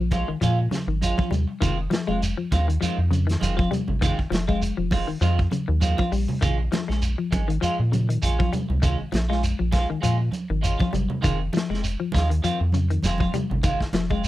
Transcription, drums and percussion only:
0.11 kick medium
0.11 closed hi-hat soft
0.11 high conga medium
0.11 shekere soft
0.41 closed hi-hat medium
0.41 shekere medium
0.71 snare soft
0.71 closed hi-hat soft
0.71 high conga medium
0.71 shekere soft
1.02 closed hi-hat medium
1.02 high conga medium
1.02 shekere medium
1.18 kick medium
1.18 high conga medium
1.31 closed hi-hat soft
1.31 high conga medium
1.31 low conga medium
1.31 shekere soft
1.62 kick medium
1.62 closed hi-hat medium
1.62 low conga medium
1.62 shekere medium
1.91 snare medium
1.91 closed hi-hat soft
1.91 high conga medium
1.91 shekere soft
2.09 high conga medium
2.22 closed hi-hat medium
2.22 shekere medium
2.52 kick medium
2.52 closed hi-hat medium
2.52 high conga loud
2.52 shekere soft
2.70 closed hi-hat medium
2.82 closed hi-hat medium
2.82 shekere medium
3.11 closed hi-hat soft
3.11 high conga medium
3.11 shekere soft
3.29 snare soft
3.29 closed hi-hat medium
3.41 closed hi-hat medium
3.41 high conga medium
3.41 shekere medium
3.59 kick medium
3.59 high conga medium
3.72 closed hi-hat medium
3.72 high conga medium
3.72 low conga medium
3.72 shekere soft
3.88 low conga medium
4.02 kick medium
4.02 closed hi-hat medium
4.02 low conga medium
4.02 shekere medium
4.19 kick medium
4.32 snare medium
4.32 closed hi-hat medium
4.32 high conga medium
4.32 shekere soft
4.49 kick medium
4.49 high conga medium
4.62 closed hi-hat medium
4.62 shekere medium
4.91 kick medium
4.91 open hi-hat medium
4.91 high conga medium
4.91 shekere soft
5.22 closed hi-hat medium
5.22 shekere medium
5.39 kick medium
5.51 closed hi-hat soft
5.51 high conga medium
5.51 shekere soft
5.81 closed hi-hat medium
5.81 high conga loud
5.81 shekere medium
5.98 kick medium
5.98 high conga medium
6.12 open hi-hat medium
6.12 shekere soft
6.29 low conga medium
6.42 kick medium
6.42 closed hi-hat medium
6.42 low conga medium
6.42 shekere medium
6.72 snare medium
6.72 closed hi-hat soft
6.72 high conga medium
6.72 shekere soft
6.90 snare soft
7.02 closed hi-hat medium
7.02 shekere medium
7.32 kick medium
7.32 closed hi-hat soft
7.32 high conga medium
7.32 shekere soft
7.50 closed hi-hat medium
7.63 closed hi-hat medium
7.63 shekere medium
7.93 closed hi-hat soft
7.93 high conga medium
7.93 shekere soft
8.10 closed hi-hat medium
8.22 closed hi-hat medium
8.22 shekere medium
8.40 kick medium
8.40 high conga medium
8.53 closed hi-hat medium
8.53 high conga medium
8.53 low conga medium
8.53 shekere soft
8.70 low conga medium
8.83 kick medium
8.83 closed hi-hat medium
8.83 low conga medium
8.83 shekere medium
9.12 snare medium
9.12 closed hi-hat medium
9.12 high conga medium
9.12 shekere soft
9.32 snare soft
9.43 closed hi-hat medium
9.43 shekere medium
9.72 kick medium
9.72 snare soft
9.72 closed hi-hat medium
9.72 high conga medium
9.72 shekere soft
10.03 closed hi-hat medium
10.03 shekere medium
10.32 closed hi-hat soft
10.32 high conga medium
10.32 shekere soft
10.64 closed hi-hat medium
10.64 shekere medium
10.80 kick medium
10.80 high conga medium
10.93 closed hi-hat medium
10.93 high conga medium
10.93 low conga medium
10.93 shekere soft
11.10 low conga medium
11.23 kick medium
11.23 closed hi-hat medium
11.23 low conga medium
11.23 shekere medium
11.53 closed hi-hat soft
11.53 high conga medium
11.53 shekere soft
11.57 snare medium
11.74 snare soft
11.84 closed hi-hat medium
11.84 shekere medium
12.12 kick medium
12.12 closed hi-hat soft
12.12 high conga loud
12.12 shekere soft
12.17 snare soft
12.31 closed hi-hat soft
12.44 closed hi-hat medium
12.44 shekere medium
12.72 closed hi-hat soft
12.72 high conga medium
12.72 shekere soft
12.90 closed hi-hat soft
13.03 snare soft
13.03 closed hi-hat medium
13.03 high conga medium
13.03 shekere medium
13.18 kick medium
13.18 high conga medium
13.34 closed hi-hat medium
13.34 high conga medium
13.34 low conga medium
13.34 shekere soft
13.51 low conga medium
13.63 kick medium
13.63 closed hi-hat medium
13.63 low conga medium
13.63 shekere medium
13.80 kick medium
13.80 snare soft
13.93 snare medium
13.93 closed hi-hat medium
13.93 high conga medium
13.93 shekere soft
14.10 kick medium
14.10 high conga medium
14.24 shekere medium

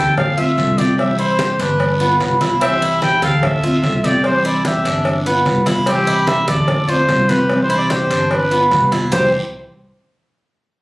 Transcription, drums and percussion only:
0.17 cowbell loud
0.17 high conga soft
0.17 low conga medium
0.17 long guiro medium
0.38 high conga soft
0.57 cowbell medium
0.57 high conga medium
0.57 short guiro medium
0.78 high conga medium
0.78 short guiro medium
0.98 cowbell loud
0.98 high conga soft
0.98 long guiro medium
1.19 high conga soft
1.39 cowbell medium
1.39 high conga loud
1.39 short guiro medium
1.60 cowbell medium
1.60 short guiro medium
1.80 cowbell loud
1.80 high conga soft
1.80 long guiro medium
2.00 high conga soft
2.20 cowbell medium
2.20 high conga medium
2.20 short guiro medium
2.41 cowbell medium
2.41 high conga medium
2.41 short guiro medium
2.61 cowbell loud
2.61 high conga soft
2.61 long guiro medium
2.82 high conga soft
3.02 cowbell medium
3.02 high conga loud
3.02 short guiro medium
3.22 high conga loud
3.22 short guiro medium
3.43 cowbell loud
3.43 high conga soft
3.43 low conga loud
3.43 long guiro medium
3.83 cowbell medium
3.83 high conga medium
3.83 short guiro medium
4.04 high conga loud
4.04 short guiro medium
4.24 cowbell loud
4.24 high conga soft
4.24 long guiro medium
4.45 high conga soft
4.65 cowbell medium
4.65 high conga loud
4.65 short guiro medium
4.85 cowbell medium
4.85 short guiro medium
5.05 cowbell loud
5.05 high conga soft
5.05 long guiro medium
5.25 high conga soft
5.46 cowbell medium
5.46 high conga medium
5.46 short guiro medium
5.66 cowbell medium
5.66 high conga loud
5.66 short guiro medium
5.86 cowbell loud
5.86 high conga soft
5.86 long guiro medium
6.07 high conga soft
6.27 cowbell medium
6.27 high conga loud
6.27 short guiro medium
6.48 high conga loud
6.48 short guiro medium
6.68 cowbell loud
6.68 high conga soft
6.68 low conga medium
6.68 long guiro medium
6.89 high conga soft
7.09 cowbell medium
7.09 high conga medium
7.09 short guiro medium
7.29 high conga medium
7.29 short guiro medium
7.49 cowbell loud
7.49 high conga soft
7.49 long guiro medium
7.70 high conga soft
7.90 cowbell medium
7.90 high conga loud
7.90 short guiro medium
8.10 cowbell medium
8.10 short guiro medium
8.31 cowbell loud
8.31 high conga soft
8.31 long guiro medium
8.51 high conga soft
8.71 cowbell medium
8.71 high conga medium
8.71 short guiro medium
8.92 cowbell medium
8.92 high conga medium
8.92 short guiro medium
9.12 low bongo loud
9.12 low conga loud
9.12 long guiro loud

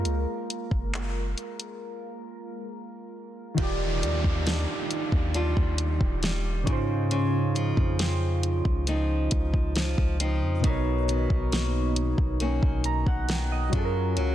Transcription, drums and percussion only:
0.05 closed hi-hat medium
0.50 closed hi-hat medium
0.71 kick medium
0.94 clap loud
0.94 closed hi-hat medium
1.38 closed hi-hat medium
1.60 closed hi-hat soft
3.58 kick loud
3.58 closed hi-hat medium
4.03 closed hi-hat medium
4.24 kick medium
4.47 snare loud
4.47 closed hi-hat medium
4.91 closed hi-hat medium
5.12 kick loud
5.34 closed hi-hat medium
5.57 kick loud
5.78 closed hi-hat medium
6.01 kick medium
6.23 snare loud
6.23 closed hi-hat medium
6.67 kick loud
6.67 closed hi-hat medium
7.11 closed hi-hat medium
7.56 closed hi-hat medium
7.77 kick medium
7.99 snare loud
7.99 closed hi-hat medium
8.43 closed hi-hat medium
8.65 kick loud
8.87 closed hi-hat medium
9.31 kick loud
9.31 closed hi-hat medium
9.54 kick medium
9.76 snare loud
9.76 closed hi-hat medium
9.98 kick medium
10.20 closed hi-hat medium
10.64 kick loud
10.64 closed hi-hat medium
11.09 closed hi-hat medium
11.30 kick medium
11.52 snare loud
11.52 closed hi-hat medium
11.96 closed hi-hat medium
12.18 kick medium
12.40 closed hi-hat medium
12.63 kick loud
12.84 closed hi-hat medium
13.06 kick loud
13.29 snare loud
13.29 closed hi-hat medium
13.73 kick loud
13.73 closed hi-hat medium
14.17 closed hi-hat medium

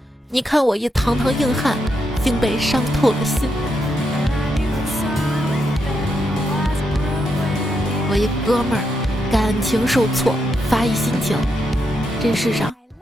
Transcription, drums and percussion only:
0.98 kick medium
0.98 open hi-hat medium
1.28 open hi-hat soft
1.57 open hi-hat medium
1.87 kick medium
1.87 open hi-hat soft
2.16 kick medium
2.16 open hi-hat medium
2.47 open hi-hat soft
2.77 open hi-hat medium
3.07 open hi-hat soft
3.37 kick loud
3.37 open hi-hat medium
3.67 open hi-hat soft
3.97 open hi-hat medium
4.27 kick medium
4.27 open hi-hat soft
4.57 kick medium
4.57 open hi-hat medium
4.87 open hi-hat soft
5.17 open hi-hat medium
5.47 open hi-hat soft
5.76 kick medium
5.76 open hi-hat medium
6.07 open hi-hat soft
6.36 open hi-hat medium
6.66 kick medium
6.66 open hi-hat soft
6.96 kick medium
6.96 open hi-hat medium
7.26 open hi-hat soft
7.55 open hi-hat medium
7.85 open hi-hat soft
8.15 kick medium
8.15 open hi-hat medium
8.45 open hi-hat soft
8.75 open hi-hat medium
9.04 kick medium
9.04 open hi-hat soft
9.34 kick medium
9.34 open hi-hat medium
9.64 open hi-hat soft
9.94 open hi-hat medium
10.24 open hi-hat soft
10.54 kick medium
10.54 open hi-hat medium
10.84 open hi-hat soft
11.13 snare loud
11.13 open hi-hat medium
11.43 kick medium
11.43 open hi-hat soft
11.73 kick medium
11.73 open hi-hat medium
12.03 open hi-hat soft
12.33 snare loud
12.33 open hi-hat medium
12.63 open hi-hat soft

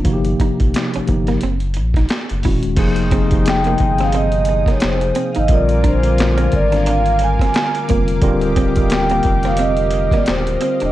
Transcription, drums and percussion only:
0.04 kick medium
0.04 closed hi-hat medium
0.24 closed hi-hat soft
0.40 kick medium
0.40 closed hi-hat medium
0.60 kick medium
0.60 closed hi-hat soft
0.74 snare medium
0.74 clap medium
0.74 closed hi-hat medium
0.93 closed hi-hat soft
1.07 kick medium
1.07 closed hi-hat soft
1.27 snare soft
1.27 closed hi-hat soft
1.41 closed hi-hat medium
1.60 closed hi-hat soft
1.74 closed hi-hat medium
1.94 kick medium
1.94 snare soft
1.94 closed hi-hat soft
2.09 snare medium
2.09 clap medium
2.09 closed hi-hat medium
2.30 closed hi-hat soft
2.43 kick medium
2.43 open hi-hat soft
2.63 closed hi-hat medium
2.77 kick loud
2.77 closed hi-hat medium
2.77 crash medium
2.96 closed hi-hat medium
3.11 kick medium
3.11 closed hi-hat medium
3.31 kick medium
3.31 closed hi-hat medium
3.46 snare loud
3.46 clap medium
3.46 closed hi-hat medium
3.64 closed hi-hat soft
3.78 kick medium
3.78 closed hi-hat medium
3.98 snare soft
3.98 closed hi-hat soft
4.13 closed hi-hat medium
4.32 closed hi-hat soft
4.45 closed hi-hat medium
4.66 kick medium
4.66 snare soft
4.66 closed hi-hat soft
4.80 snare loud
4.80 clap medium
4.80 closed hi-hat medium
5.01 closed hi-hat soft
5.15 closed hi-hat medium
5.35 closed hi-hat medium
5.48 kick loud
5.48 closed hi-hat medium
5.69 closed hi-hat soft
5.84 kick medium
5.84 closed hi-hat medium
6.03 closed hi-hat medium
6.18 snare loud
6.18 clap medium
6.18 closed hi-hat medium
6.38 closed hi-hat soft
6.52 kick medium
6.52 closed hi-hat medium
6.72 snare soft
6.72 closed hi-hat soft
6.86 closed hi-hat medium
7.06 closed hi-hat soft
7.19 closed hi-hat medium
7.39 kick medium
7.39 snare soft
7.39 closed hi-hat soft
7.54 snare loud
7.54 clap medium
7.54 closed hi-hat medium
7.75 closed hi-hat soft
7.89 kick medium
7.89 closed hi-hat medium
8.08 closed hi-hat medium
8.22 kick loud
8.22 closed hi-hat medium
8.41 closed hi-hat soft
8.56 kick medium
8.56 closed hi-hat medium
8.76 kick medium
8.76 closed hi-hat medium
8.90 snare loud
8.90 clap medium
8.90 closed hi-hat medium
9.10 closed hi-hat soft
9.23 kick medium
9.23 closed hi-hat medium
9.43 snare soft
9.43 closed hi-hat soft
9.57 closed hi-hat medium
9.77 closed hi-hat soft
9.90 closed hi-hat medium
10.11 kick medium
10.11 snare soft
10.11 closed hi-hat soft
10.26 snare loud
10.26 clap medium
10.26 closed hi-hat medium
10.47 closed hi-hat medium
10.61 closed hi-hat medium
10.80 closed hi-hat medium

